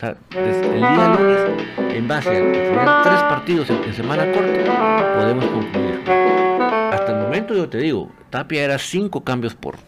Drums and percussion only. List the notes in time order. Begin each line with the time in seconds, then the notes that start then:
0.31 ride
0.51 kick
0.63 hi-hat pedal, ride
0.95 ride
1.14 kick, ride
1.46 kick, ride
1.58 hi-hat pedal, ride
1.90 ride
2.21 ride
2.54 hi-hat pedal, ride
2.73 ride
2.86 ride
2.97 snare
3.08 snare
3.18 ride
3.50 hi-hat pedal, ride
3.69 snare
3.83 ride
4.02 snare
4.14 ride
4.34 ride
4.47 hi-hat pedal
4.58 snare
4.65 snare, ride
4.98 kick, ride
5.41 snare, hi-hat pedal, ride
5.61 kick, ride
5.74 ride
6.06 ride
6.25 snare
6.37 hi-hat pedal, ride
6.69 ride
7.01 ride
7.21 ride
7.34 hi-hat pedal, ride
7.65 ride